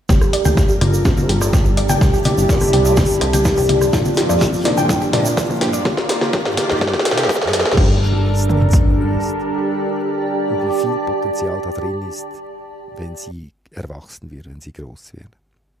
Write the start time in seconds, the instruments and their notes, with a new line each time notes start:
0.09 analog synth bass G1, analog synth pad G3 D4 A4 A#4, ambient pad G4, synth pluck G4, soft synth lead G4, kick, snare, low conga, shaker
0.21 cross-stick, shaker
0.33 ambient pad D5 A5, synth pluck D5, open hi-hat
0.45 analog synth bass D2, synth pluck G5, low conga, shaker
0.57 kick, snare, shaker
0.69 synth pluck G4, shaker
0.81 analog synth bass G1, soft synth lead F4, synth pluck D5, cross-stick, open hi-hat, low conga
0.94 shaker
1.05 kick, snare, shaker
1.17 low conga, shaker
1.29 analog synth bass G1, synth pluck G4, open hi-hat
1.41 synth pluck D5, cross-stick, shaker
1.53 synth pluck G4, kick, snare, low conga, shaker
1.65 analog synth bass G1, shaker
1.77 soft synth lead G4, synth pluck D5, open hi-hat
1.89 synth pluck G5, low conga, shaker
2.01 analog synth bass C2, analog synth pad C3 E4, ambient pad C4, kick, cross-stick, snare, shaker
2.13 synth pluck G4, shaker
2.25 synth pluck D5, open hi-hat, low conga
2.37 analog synth bass G1, shaker
2.49 kick, snare, shaker
2.61 cross-stick, low conga, shaker
2.73 analog synth bass C2, synth pluck G4, open hi-hat
2.85 synth pluck D5, shaker
2.97 synth pluck G4, kick, snare, low conga, shaker
3.10 shaker
3.21 analog synth bass C2, synth pluck D5, cross-stick, open hi-hat
3.33 synth pluck G5, open hi-hat, low conga, shaker
3.45 kick, snare, shaker
3.57 analog synth bass C2, synth pluck G4, shaker
3.69 synth pluck D5, open hi-hat, low conga
3.81 cross-stick, shaker
3.93 analog synth bass A#1, analog synth pad F3 A#3, soft synth lead F4, ambient pad A#4, kick, snare, shaker
4.05 ambient pad C6, low conga, shaker
4.12 ambient pad F5
4.17 synth pluck G4, snare, open hi-hat
4.29 analog synth bass F2, synth pluck D5, shaker
4.41 synth pluck G4, kick, snare, low conga, shaker
4.53 shaker
4.65 analog synth bass A#1, soft synth lead D4, synth pluck D5, snare, open hi-hat
4.77 synth pluck G5, low conga, shaker
4.89 kick, snare, shaker
5.01 synth pluck G4, shaker
5.13 analog synth bass A#1, synth pluck D5, snare, open hi-hat, low conga
5.25 shaker
5.37 kick, snare, shaker
5.49 analog synth bass A#1, low conga, shaker
5.61 soft synth lead D4, synth pluck G4, snare, open hi-hat
5.73 synth pluck D5, shaker
5.85 analog synth pad D#3 F4 G4, kick, snare, low conga
5.97 snare
6.09 snare, open hi-hat
6.21 snare, low conga
6.33 kick, snare
6.45 snare
6.57 snare, open hi-hat, low conga
6.70 snare
6.81 kick, snare
6.87 snare
6.93 snare, low conga
6.99 snare
7.05 snare, open hi-hat
7.11 snare
7.17 snare, open hi-hat
7.23 snare
7.29 kick, snare, low conga
7.35 snare
7.41 snare
7.47 snare
7.53 snare, open hi-hat
7.59 snare
7.66 snare, low conga
7.71 snare
7.77 analog synth bass G1, analog synth pad G3 D4 A4 A#4, soft synth lead D4, synth pluck G4, ambient pad G4, kick, crash
7.85 ambient pad D5
7.92 ambient pad A5
8.49 mid tom
8.61 floor tom
8.73 kick